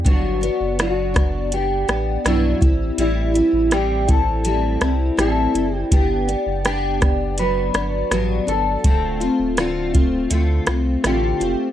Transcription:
0.04 0.49 G1 medium
0.04 0.42 G2 medium
0.04 0.42 F#3 medium
0.04 0.42 B3 medium
0.04 0.40 D4 medium
0.04 0.79 F#4 medium
0.04 kick loud
0.04 closed hi-hat medium
0.41 0.78 F#3 soft
0.41 0.79 B3 soft
0.41 0.78 D4 soft
0.41 closed hi-hat soft
0.61 1.85 F#1 medium
0.79 1.15 F#3 medium
0.79 1.15 B3 medium
0.79 1.13 D4 medium
0.79 1.53 F#4 medium
0.79 cross-stick medium
0.79 closed hi-hat medium
1.14 1.53 F#3 soft
1.14 1.52 B3 soft
1.14 1.51 D4 medium
1.14 kick medium
1.14 cross-stick medium
1.14 closed hi-hat medium
1.52 1.88 B3 medium
1.52 1.86 D4 medium
1.52 2.28 G4 medium
1.52 closed hi-hat medium
1.87 2.18 A1 medium
1.87 2.25 B3 soft
1.87 2.25 D4 soft
1.87 cross-stick medium
1.87 closed hi-hat soft
2.24 2.54 B1 loud
2.24 2.61 G2 medium
2.24 2.62 F#3 medium
2.24 2.62 B3 medium
2.24 2.60 D4 medium
2.24 2.95 E4 medium
2.24 cross-stick medium
2.24 closed hi-hat medium
2.61 2.91 A1 medium
2.61 2.97 G3 soft
2.61 2.99 C4 soft
2.61 2.98 E4 medium
2.61 kick medium
2.61 closed hi-hat soft
2.98 3.42 A1 loud
2.98 3.35 A2 medium
2.98 3.35 G3 medium
2.98 3.35 C4 medium
2.98 3.74 E4 medium
2.98 3.33 E4 medium
2.98 closed hi-hat medium
3.34 3.71 G3 soft
3.34 3.72 C4 soft
3.34 3.71 E4 soft
3.34 closed hi-hat soft
3.53 4.77 A1 loud
3.71 4.08 A2 medium
3.71 4.08 G3 medium
3.71 4.08 C4 medium
3.71 4.06 E4 medium
3.71 4.10 G4 medium
3.71 cross-stick medium
3.71 closed hi-hat medium
4.08 4.44 G3 soft
4.08 4.45 C4 soft
4.08 4.44 E4 medium
4.08 5.18 A4 medium
4.08 kick medium
4.08 closed hi-hat medium
4.44 4.81 A2 medium
4.44 4.82 G3 medium
4.44 4.82 C4 medium
4.44 4.80 E4 medium
4.44 closed hi-hat medium
4.81 5.11 C2 loud
4.81 5.17 G3 soft
4.81 5.18 C4 soft
4.81 5.18 E4 medium
4.81 cross-stick medium
4.81 closed hi-hat soft
5.17 5.47 A1 loud
5.17 5.54 A2 medium
5.17 5.55 G3 medium
5.17 5.55 C4 medium
5.17 5.53 E4 medium
5.17 5.75 A4 medium
5.17 cross-stick medium
5.17 closed hi-hat medium
5.54 5.84 F#1 medium
5.54 5.93 G3 soft
5.54 5.92 C4 soft
5.54 5.91 E4 soft
5.54 closed hi-hat soft
5.75 5.92 G4 medium
5.91 6.35 G1 loud
5.91 6.28 G2 medium
5.91 6.28 B3 medium
5.91 6.26 D4 medium
5.91 6.65 G4 medium
5.91 kick medium
5.91 closed hi-hat medium
6.28 6.65 B3 soft
6.28 6.64 D4 medium
6.28 closed hi-hat soft
6.46 7.70 F#1 medium
6.65 7.01 B3 medium
6.65 6.99 D4 medium
6.65 7.39 G4 loud
6.65 cross-stick medium
6.65 closed hi-hat soft
7.01 7.38 B3 soft
7.01 7.37 D4 medium
7.01 kick medium
7.01 cross-stick medium
7.01 closed hi-hat soft
7.38 7.75 F#3 medium
7.38 7.75 B3 medium
7.38 7.73 D4 medium
7.38 8.48 B4 medium
7.38 closed hi-hat medium
7.74 8.04 G1 medium
7.74 8.11 F#3 soft
7.74 8.12 B3 soft
7.74 8.11 D4 soft
7.74 cross-stick medium
7.74 closed hi-hat soft
8.11 8.40 A1 medium
8.11 8.48 G2 medium
8.11 8.48 F#3 medium
8.11 8.48 B3 medium
8.11 8.46 D4 medium
8.11 cross-stick medium
8.11 closed hi-hat medium
8.47 8.77 G1 medium
8.47 8.85 B3 soft
8.47 8.84 D4 soft
8.47 9.91 A4 medium
8.47 closed hi-hat soft
8.51 8.85 F#3 soft
8.84 9.28 D1 loud
8.84 9.21 D3 medium
8.84 9.21 A3 medium
8.84 9.21 C4 medium
8.84 9.19 F4 medium
8.84 kick loud
8.84 closed hi-hat medium
9.20 9.57 A3 soft
9.20 9.58 C4 soft
9.20 9.57 F4 medium
9.20 closed hi-hat soft
9.40 10.27 D1 medium
9.57 9.94 D3 medium
9.57 9.94 A3 medium
9.57 9.94 C4 medium
9.57 9.92 F4 loud
9.57 cross-stick medium
9.57 closed hi-hat soft
9.94 10.30 A3 soft
9.94 10.31 C4 medium
9.94 10.30 F4 medium
9.94 kick medium
9.94 closed hi-hat medium
10.30 10.60 D2 loud
10.30 10.67 D3 medium
10.30 10.68 A3 medium
10.30 10.67 C4 medium
10.30 10.66 F4 medium
10.30 closed hi-hat medium
10.67 10.97 C2 medium
10.67 11.04 A3 soft
10.67 11.04 C4 medium
10.67 11.04 F4 medium
10.67 cross-stick medium
10.67 closed hi-hat soft
11.04 11.34 A1 loud
11.04 11.40 D3 medium
11.04 11.41 A3 medium
11.04 11.41 C4 medium
11.04 11.39 F4 medium
11.04 11.72 G4 medium
11.04 cross-stick medium
11.04 closed hi-hat medium
11.40 11.55 F1 medium
11.40 11.72 A3 soft
11.40 11.72 C4 soft
11.40 11.72 F4 medium
11.40 closed hi-hat soft

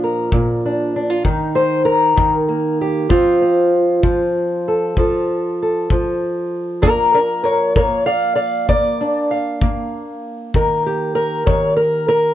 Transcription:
0.00 0.32 A#2 medium
0.00 1.25 F3 soft
0.00 0.64 D4 soft
0.00 0.31 F4 medium
0.00 1.23 A#4 soft
0.32 1.22 A#2 medium
0.32 kick medium
0.66 0.95 D4 soft
0.96 1.10 D4 soft
1.10 1.25 F4 soft
1.25 2.15 D#3 medium
1.25 3.08 D#4 soft
1.25 kick medium
1.55 1.85 C5 loud
1.85 2.79 A#4 medium
2.16 3.06 D#3 medium
2.16 kick medium
2.48 3.10 A#3 soft
2.81 3.12 G4 medium
3.09 4.02 F3 medium
3.09 3.41 C4 soft
3.09 4.97 F4 medium
3.09 kick medium
3.42 6.79 C4 soft
4.03 4.96 F3 medium
4.03 kick medium
4.68 4.97 A4 soft
4.97 5.90 F3 medium
4.97 5.60 A4 soft
4.97 kick medium
5.62 6.81 A4 soft
5.90 9.00 F3 medium
5.90 kick medium
6.82 7.78 A#3 medium
6.82 6.87 D4 medium
6.82 7.14 A#4 medium
6.82 kick medium
7.14 7.19 D4 medium
7.14 7.42 A#4 medium
7.44 7.49 A#4 medium
7.44 7.76 C#5 medium
7.76 8.68 A#3 medium
7.76 7.81 A#4 medium
7.76 8.06 C#5 medium
7.76 kick medium
8.06 8.34 D5 medium
8.06 8.35 F5 medium
8.35 8.67 D5 medium
8.35 8.68 F5 medium
8.69 9.61 A#3 medium
8.69 9.30 D5 loud
8.69 kick medium
9.01 10.51 D4 medium
9.31 10.50 F5 soft
9.62 12.34 A#3 medium
9.62 kick medium
10.54 11.46 D#3 medium
10.54 11.15 A#4 soft
10.54 kick medium
10.86 12.34 G4 soft
11.15 11.46 A#4 loud
11.46 12.34 D#3 medium
11.46 11.76 C#5 medium
11.46 kick medium
11.77 12.07 A#4 medium
12.08 12.34 A#4 loud

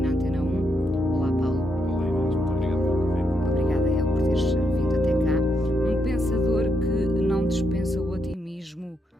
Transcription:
0.00 7.78 A#1 medium
0.00 7.77 F2 medium
0.00 2.12 C4 medium
0.00 7.77 D#4 medium
0.00 8.34 G4 medium
0.00 2.52 A#4 medium
2.21 8.34 C5 medium
7.78 8.34 A#1 medium
7.78 8.34 F2 medium
7.78 8.34 C4 medium

